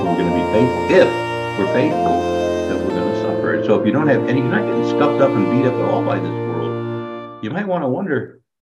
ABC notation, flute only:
X:1
M:4/4
L:1/16
Q:1/4=56
K:Bb
V:1 name="Flute"
f e2 d c d2 e f2 e d c4 | B16 |]